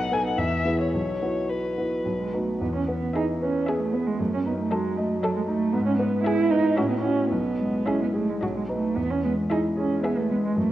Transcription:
0.00 0.41 B1 soft
0.00 0.12 B3 soft
0.00 0.12 D#4 soft
0.00 0.12 A4 soft
0.00 0.15 F#5 medium
0.12 0.36 B3 soft
0.12 0.36 D#4 soft
0.12 0.36 A4 soft
0.12 0.26 G#5 medium
0.26 0.40 F#5 medium
0.37 0.64 E2 soft
0.37 0.79 E5 medium
0.65 0.90 B3 soft
0.65 0.90 E4 soft
0.65 0.90 G#4 soft
0.81 0.93 C#5 soft
0.94 1.20 B1 soft
0.94 1.51 C#5 soft
1.22 1.73 B3 soft
1.22 1.73 E4 soft
1.22 1.74 F#4 soft
1.50 2.33 B4 soft
1.78 2.02 B3 soft
1.78 2.02 E4 soft
1.78 2.03 F#4 soft
2.04 2.32 B1 soft
2.04 2.17 F#3 soft
2.20 2.35 G#3 soft
2.33 2.60 A3 soft
2.33 2.58 B3 soft
2.33 2.58 D#4 soft
2.33 2.59 F#4 soft
2.61 4.16 E2 soft
2.61 2.74 B3 medium
2.75 2.88 C#4 soft
2.88 3.30 B3 soft
2.88 3.14 B3 soft
3.13 3.23 D#4 medium
3.13 3.56 E4 soft
3.13 3.54 G#4 soft
3.13 3.53 E5 soft
3.41 3.69 C#4 soft
3.41 3.83 B4 soft
3.66 3.80 B3 medium
3.66 4.07 G#4 soft
3.66 4.10 G#4 soft
3.66 4.06 E5 soft
3.81 3.94 A3 soft
3.93 4.08 B3 medium
3.93 4.20 B3 soft
4.07 4.20 G#3 medium
4.19 5.70 F#2 soft
4.19 4.32 A3 medium
4.34 4.39 C#4 soft
4.46 4.58 B3 soft
4.46 4.87 D#4 soft
4.60 4.74 A3 soft
4.71 5.13 F#3 soft
4.71 4.98 G#3 medium
4.71 5.10 A4 soft
4.71 5.10 D#5 soft
4.97 5.21 A3 medium
4.97 5.38 D#5 soft
5.22 5.35 F#3 medium
5.22 5.64 A4 soft
5.22 5.61 A4 soft
5.22 5.61 D#5 soft
5.36 5.46 G#3 medium
5.46 5.75 A3 medium
5.46 5.74 D#4 soft
5.73 6.74 G#2 soft
5.73 5.85 B3 medium
5.86 5.98 C#4 medium
5.98 6.24 B3 medium
5.98 6.40 B3 soft
6.24 6.52 E4 medium
6.24 6.67 E4 soft
6.24 6.64 G#4 medium
6.24 6.63 E5 medium
6.50 6.77 D#4 medium
6.50 6.78 B4 soft
6.76 7.30 A2 soft
6.76 6.89 C#4 medium
6.76 7.17 F#4 soft
6.76 7.17 E5 soft
6.89 7.01 B3 soft
7.01 7.30 C#4 medium
7.01 7.29 E4 soft
7.01 7.29 F#4 soft
7.31 8.39 B1 soft
7.31 7.87 B3 medium
7.59 8.04 G#3 soft
7.86 8.00 C#4 medium
7.86 8.31 E4 soft
7.86 8.28 G#4 soft
7.86 8.27 E5 soft
8.02 8.07 B3 medium
8.14 8.30 A3 soft
8.14 8.42 G#4 soft
8.29 8.40 G#3 soft
8.41 8.95 B1 soft
8.41 8.55 F#3 soft
8.41 8.83 F#4 soft
8.41 8.82 D#5 soft
8.56 8.62 G#3 soft
8.69 8.98 A3 medium
8.69 8.94 D#4 soft
8.69 8.94 B4 soft
8.96 10.52 E2 soft
8.96 9.12 B3 medium
9.10 9.24 C#4 medium
9.24 9.67 G#3 soft
9.24 9.32 B3 medium
9.50 9.59 D#4 medium
9.50 9.93 E4 soft
9.50 9.91 G#4 soft
9.50 9.90 E5 soft
9.77 10.03 C#4 soft
9.77 10.19 G#4 soft
10.03 10.20 B3 medium
10.03 10.43 G#4 soft
10.03 10.46 B4 soft
10.03 10.43 E5 soft
10.18 10.30 A3 medium
10.30 10.56 G#3 soft
10.30 10.36 B3 medium
10.45 10.57 G#3 medium
10.56 10.72 F#2 soft
10.56 10.70 A3 medium

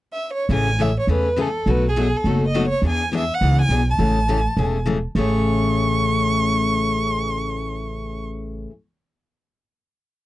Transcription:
0.13 0.30 E5 medium
0.33 0.50 C#5 medium
0.49 0.96 A1 medium
0.49 0.68 C#3 medium
0.49 0.69 E3 medium
0.49 0.69 A3 medium
0.49 0.69 C#4 medium
0.49 0.69 G#4 medium
0.53 0.83 G#5 medium
0.79 0.89 C#3 medium
0.79 0.90 E3 medium
0.79 0.90 A3 medium
0.79 0.90 C#4 medium
0.79 0.90 G#4 medium
0.79 0.97 E5 medium
0.99 1.09 C#5 medium
1.07 1.54 E2 medium
1.07 1.27 C#3 medium
1.07 1.27 E3 medium
1.07 1.27 A3 medium
1.07 1.27 C#4 medium
1.07 1.28 G#4 medium
1.13 1.43 B4 medium
1.36 1.47 C#3 medium
1.36 1.47 E3 medium
1.36 1.48 A3 medium
1.36 1.48 C#4 medium
1.36 1.48 G#4 medium
1.41 1.72 A4 medium
1.66 2.13 B1 medium
1.66 1.85 B2 medium
1.66 1.86 F#3 medium
1.66 1.86 A3 medium
1.66 1.86 D#4 medium
1.66 1.86 F#4 medium
1.70 1.85 B4 medium
1.88 2.18 G#4 medium
1.96 2.06 B2 medium
1.96 2.06 F#3 medium
1.96 2.06 A3 medium
1.96 2.07 D#4 medium
1.96 2.07 F#4 medium
2.16 2.43 A4 medium
2.24 2.71 F#1 medium
2.24 2.44 B2 medium
2.24 2.44 F#3 medium
2.24 2.44 A3 medium
2.24 2.44 D#4 medium
2.24 2.45 F#4 medium
2.48 2.64 D#5 medium
2.54 2.64 B2 medium
2.54 2.65 F#3 medium
2.54 2.65 A3 medium
2.54 2.65 D#4 medium
2.54 2.65 F#4 medium
2.68 2.84 C#5 medium
2.82 3.29 E2 medium
2.82 3.02 E3 medium
2.82 3.02 B3 medium
2.82 3.02 D4 medium
2.82 3.03 G#4 medium
2.89 3.13 G#5 medium
3.12 3.22 E3 medium
3.12 3.23 B3 medium
3.12 3.23 D4 medium
3.12 3.23 G#4 medium
3.17 3.36 E5 medium
3.34 3.61 F#5 medium
3.41 3.66 C#2 medium
3.41 3.60 E3 medium
3.41 3.61 B3 medium
3.41 3.61 D4 medium
3.41 3.61 G#4 medium
3.61 3.87 G#5 medium
3.69 3.94 B1 medium
3.69 3.81 E3 medium
3.69 3.81 B3 medium
3.69 3.81 D4 medium
3.69 3.81 G#4 medium
3.90 4.84 A5 medium
3.99 4.45 A1 medium
3.99 4.18 C#3 medium
3.99 4.18 E3 medium
3.99 4.18 A3 medium
3.99 4.19 C#4 medium
3.99 4.18 G#4 medium
4.28 4.39 C#3 medium
4.28 4.39 E3 medium
4.28 4.39 A3 medium
4.28 4.39 C#4 medium
4.28 4.40 G#4 medium
4.57 5.03 E1 medium
4.57 4.76 C#3 medium
4.57 4.77 E3 soft
4.57 4.77 A3 medium
4.57 4.77 C#4 medium
4.57 4.77 G#4 medium
4.86 4.96 C#3 medium
4.86 4.97 E3 medium
4.86 4.97 A3 medium
4.86 4.97 C#4 medium
4.86 4.97 G#4 medium
5.15 8.65 A1 medium
5.15 8.70 A2 medium
5.15 8.70 C#3 medium
5.15 8.71 E3 medium
5.15 8.71 A3 medium
5.15 8.72 C#4 medium
5.15 8.73 G#4 medium
5.15 8.25 C#6 medium

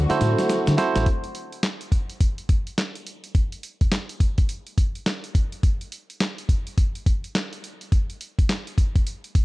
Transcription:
0.00 1.04 D3 medium
0.00 1.05 F#3 medium
0.00 1.05 A3 medium
0.00 1.05 C4 medium
0.00 1.05 F#4 medium
0.10 0.73 E4 medium
0.10 0.73 F#4 medium
0.10 0.74 A4 medium
0.10 0.74 C5 loud
0.10 muted fingered electric bass stroke soft
0.10 snare medium
0.10 closed hi-hat soft
0.10 shaker soft
0.21 0.34 A2 medium
0.21 snare medium
0.21 closed hi-hat medium
0.21 shaker soft
0.39 snare medium
0.39 closed hi-hat soft
0.39 shaker soft
0.49 snare medium
0.49 closed hi-hat medium
0.49 shaker medium
0.67 0.76 D3 medium
0.67 snare medium
0.67 closed hi-hat medium
0.67 shaker soft
0.77 1.06 E4 medium
0.77 1.06 F#4 medium
0.77 1.07 A4 medium
0.77 1.07 C5 loud
0.77 snare loud
0.77 closed hi-hat medium
0.77 shaker soft
0.95 1.04 A1 medium
0.95 snare medium
0.95 closed hi-hat medium
0.95 shaker soft
1.06 kick loud
1.06 closed hi-hat medium
1.24 closed hi-hat soft
1.35 closed hi-hat medium
1.52 closed hi-hat medium
1.63 snare loud
1.63 clap medium
1.63 closed hi-hat medium
1.81 closed hi-hat medium
1.92 kick medium
1.92 closed hi-hat medium
2.10 closed hi-hat soft
2.21 kick medium
2.21 closed hi-hat medium
2.38 closed hi-hat soft
2.49 kick loud
2.49 closed hi-hat medium
2.67 closed hi-hat soft
2.78 snare loud
2.78 clap medium
2.78 closed hi-hat medium
2.95 closed hi-hat medium
3.07 closed hi-hat medium
3.24 closed hi-hat soft
3.35 kick loud
3.35 closed hi-hat medium
3.52 closed hi-hat soft
3.63 closed hi-hat medium
3.81 kick medium
3.81 closed hi-hat medium
3.92 snare loud
3.92 clap medium
3.92 closed hi-hat medium
4.09 closed hi-hat medium
4.20 kick medium
4.20 closed hi-hat medium
4.38 kick medium
4.38 closed hi-hat soft
4.49 closed hi-hat medium
4.67 closed hi-hat soft
4.78 kick medium
4.78 closed hi-hat medium
4.95 closed hi-hat soft
5.06 snare loud
5.06 clap medium
5.06 closed hi-hat medium
5.24 closed hi-hat medium
5.35 kick medium
5.35 closed hi-hat medium
5.52 closed hi-hat soft
5.63 kick loud
5.63 closed hi-hat medium
5.81 closed hi-hat soft
5.92 closed hi-hat medium
6.10 closed hi-hat soft
6.20 snare loud
6.20 clap medium
6.20 closed hi-hat medium
6.38 closed hi-hat medium
6.49 kick medium
6.49 closed hi-hat medium
6.67 closed hi-hat soft
6.78 kick loud
6.78 closed hi-hat medium
6.95 closed hi-hat soft
7.06 kick loud
7.06 closed hi-hat medium
7.24 closed hi-hat soft
7.35 snare loud
7.35 clap medium
7.35 closed hi-hat medium
7.53 closed hi-hat medium
7.64 closed hi-hat medium
7.81 closed hi-hat soft
7.92 kick loud
7.92 closed hi-hat medium
8.10 closed hi-hat soft
8.21 closed hi-hat medium
8.39 kick medium
8.39 closed hi-hat medium
8.49 snare loud
8.49 clap medium
8.49 closed hi-hat medium
8.67 closed hi-hat soft
8.78 kick medium
8.78 closed hi-hat medium
8.96 kick medium
8.96 closed hi-hat soft
9.07 closed hi-hat medium
9.24 closed hi-hat soft
9.35 kick loud
9.35 closed hi-hat medium

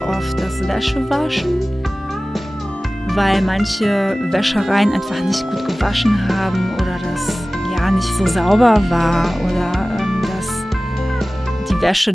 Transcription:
0.00 0.71 C2 medium
0.00 0.32 C3 medium
0.00 0.36 E3 medium
0.00 0.12 C4 medium
0.00 0.37 E4 medium
0.00 0.62 G4 medium
0.00 0.12 E5 medium
0.13 1.12 C4 soft
0.13 1.57 E5 medium
0.13 closed hi-hat medium
0.38 0.82 E3 medium
0.38 1.37 E4 medium
0.38 snare loud
0.38 closed hi-hat medium
0.63 1.83 G4 medium
0.63 closed hi-hat medium
0.87 1.29 A#1 medium
0.87 1.31 G2 medium
0.87 kick loud
0.87 closed hi-hat medium
1.12 1.83 C4 medium
1.12 closed hi-hat medium
1.35 1.78 C2 medium
1.35 1.81 E3 medium
1.35 1.83 E4 medium
1.35 snare medium
1.35 closed hi-hat medium
1.61 closed hi-hat medium
1.85 2.69 D2 medium
1.85 2.31 D3 medium
1.85 2.35 D4 medium
1.85 2.09 G4 medium
1.85 kick medium
1.85 closed hi-hat medium
2.09 3.08 A3 medium
2.09 2.66 A4 medium
2.09 closed hi-hat medium
2.35 2.80 F3 medium
2.35 3.34 D4 medium
2.35 snare loud
2.35 closed hi-hat medium
2.60 3.84 F4 medium
2.60 closed hi-hat medium
2.66 2.86 G4 medium
2.84 3.68 A1 medium
2.84 3.29 A2 medium
2.84 3.09 C5 medium
2.84 kick loud
2.84 closed hi-hat medium
3.09 3.80 A3 medium
3.09 3.35 D5 medium
3.09 closed hi-hat medium
3.34 3.78 F3 medium
3.34 3.81 D4 medium
3.34 3.42 C5 medium
3.34 snare loud
3.34 closed hi-hat medium
3.58 3.82 F5 medium
3.58 closed hi-hat medium
3.83 4.28 C3 medium
3.83 4.31 E4 medium
3.83 5.27 E5 medium
4.09 5.06 C4 medium
4.32 4.77 E3 medium
4.32 5.77 E4 medium
4.57 5.78 G4 medium
4.57 4.68 G#4 medium
4.70 4.81 A#4 medium
4.81 5.26 G2 medium
4.81 5.08 C5 medium
5.07 5.78 C4 soft
5.07 5.21 D#5 medium
5.20 5.31 G#5 medium
5.30 5.55 D3 medium
5.30 5.68 E5 medium
5.30 snare soft
5.56 5.80 C3 medium
5.56 snare medium
5.68 snare medium
5.80 6.63 A#1 medium
5.80 6.25 A#2 medium
5.80 7.75 A#3 medium
5.80 6.05 F5 loud
5.80 kick loud
5.80 crash loud
6.05 7.54 F4 medium
6.05 6.12 D5 medium
6.05 ride medium
6.29 6.74 F3 medium
6.29 6.48 C5 loud
6.29 snare loud
6.29 ride medium
6.48 6.54 A4 medium
6.54 6.79 A#4 medium
6.54 ride medium
6.79 7.62 F1 medium
6.79 7.23 F2 medium
6.79 7.15 C5 medium
6.79 kick loud
6.79 ride medium
7.03 7.75 D4 medium
7.03 ride medium
7.16 7.53 A#4 medium
7.28 7.73 F3 medium
7.28 snare loud
7.28 ride medium
7.53 8.03 F4 medium
7.53 7.76 C5 medium
7.53 ride medium
7.77 8.60 A#1 medium
7.77 8.22 A#2 medium
7.77 9.72 A#3 medium
7.77 8.23 D5 medium
7.77 kick loud
7.77 ride medium
8.02 9.50 F4 medium
8.02 ride medium
8.26 8.71 F3 medium
8.26 9.45 F5 medium
8.26 snare loud
8.26 ride medium
8.51 ride medium
8.75 9.58 F1 medium
8.75 9.20 F2 medium
8.75 kick loud
8.75 ride medium
9.00 9.12 C4 medium
9.00 ride medium
9.12 9.74 D4 medium
9.24 9.69 F3 medium
9.24 snare loud
9.24 ride medium
9.49 9.99 F4 medium
9.49 ride medium
9.74 10.57 F1 medium
9.74 10.18 F2 medium
9.74 11.68 A3 medium
9.74 9.99 F5 loud
9.74 kick loud
9.74 ride medium
9.98 11.44 A4 medium
9.98 10.22 D5 loud
9.98 ride medium
10.23 10.67 F3 medium
10.23 10.48 C5 loud
10.23 snare loud
10.23 ride medium
10.48 10.73 A4 medium
10.48 ride medium
10.72 11.55 C2 medium
10.72 11.16 C3 medium
10.72 11.09 C5 medium
10.72 kick loud
10.72 ride medium
10.97 11.88 C4 medium
10.97 ride medium
11.10 11.47 A4 medium
11.21 11.65 F3 medium
11.21 snare loud
11.21 ride medium
11.46 11.67 A4 medium
11.46 11.72 C5 medium
11.46 ride medium
11.70 11.88 F1 medium
11.70 11.88 F2 medium
11.70 11.88 A3 medium
11.70 11.88 D5 medium
11.70 kick loud
11.70 ride medium

